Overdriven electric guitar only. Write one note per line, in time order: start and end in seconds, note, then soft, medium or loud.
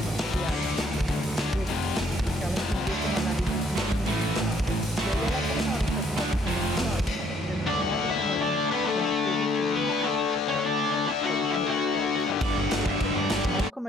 7.66 7.80 D4 medium
7.66 7.81 D5 loud
7.81 8.09 F#4 medium
7.81 8.09 F#5 loud
8.09 8.38 E4 medium
8.09 8.41 E5 loud
8.41 8.69 D4 medium
8.41 8.70 D5 loud
8.70 8.84 B3 medium
8.70 8.87 B4 medium
8.85 8.99 A3 medium
8.85 9.02 A4 loud
9.01 9.71 A3 medium
9.01 9.72 A4 loud
9.74 10.02 B3 medium
9.74 10.06 B4 medium
10.04 10.32 A3 medium
10.04 10.33 A4 medium
10.48 10.62 C#4 medium
10.48 10.65 C#5 loud
10.63 10.90 D4 medium
10.63 10.93 D5 loud
10.91 11.06 D4 medium
10.91 11.08 D5 medium
11.07 11.21 E4 medium
11.07 11.25 E5 loud
11.24 11.51 F#4 medium
11.24 11.51 F#5 loud
11.52 11.54 E4 medium
11.52 11.69 E5 loud
11.66 12.22 F#4 medium
11.66 12.28 F#5 loud
12.41 12.55 D4 medium
12.41 12.58 D5 medium
12.57 12.84 F#4 medium
12.57 12.86 F#5 loud
12.87 12.90 E4 medium
12.87 13.18 E5 loud
13.15 13.43 D4 medium
13.15 13.48 D5 medium
13.45 13.59 B3 medium
13.45 13.60 B4 medium
13.59 13.71 A3 medium
13.59 13.71 A4 medium